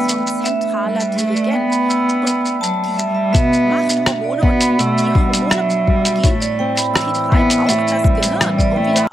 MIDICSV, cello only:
0, 0, Header, 1, 2, 480
1, 0, Start_track
1, 0, Tempo, 722892
1, 299, Time_signature, 4, 2, 24, 8
1, 6024, End_track
2, 0, Start_track
2, 0, Title_t, "Cello"
2, 0, Program_c, 0, 42
2, 0, Note_on_c, 0, 59, 89
2, 183, Note_off_c, 0, 59, 0
2, 539, Note_on_c, 0, 55, 75
2, 776, Note_on_c, 0, 57, 89
2, 786, Note_off_c, 0, 55, 0
2, 1018, Note_on_c, 0, 59, 98
2, 1028, Note_off_c, 0, 57, 0
2, 1738, Note_off_c, 0, 59, 0
2, 1742, Note_on_c, 0, 54, 72
2, 1970, Note_on_c, 0, 55, 87
2, 1980, Note_off_c, 0, 54, 0
2, 2206, Note_on_c, 0, 59, 107
2, 2216, Note_off_c, 0, 55, 0
2, 2693, Note_off_c, 0, 59, 0
2, 2937, Note_on_c, 0, 59, 105
2, 3186, Note_on_c, 0, 57, 102
2, 3196, Note_off_c, 0, 59, 0
2, 3423, Note_on_c, 0, 55, 89
2, 3433, Note_off_c, 0, 57, 0
2, 3669, Note_on_c, 0, 54, 94
2, 3679, Note_off_c, 0, 55, 0
2, 3910, Note_on_c, 0, 55, 92
2, 3920, Note_off_c, 0, 54, 0
2, 4142, Note_off_c, 0, 55, 0
2, 4146, Note_on_c, 0, 57, 89
2, 4596, Note_off_c, 0, 57, 0
2, 4862, Note_on_c, 0, 59, 107
2, 5100, Note_on_c, 0, 57, 106
2, 5110, Note_off_c, 0, 59, 0
2, 5345, Note_on_c, 0, 55, 89
2, 5355, Note_off_c, 0, 57, 0
2, 5582, Note_off_c, 0, 55, 0
2, 5591, Note_on_c, 0, 55, 91
2, 5826, Note_on_c, 0, 57, 98
2, 5836, Note_off_c, 0, 55, 0
2, 6024, Note_off_c, 0, 57, 0
2, 6024, End_track
0, 0, End_of_file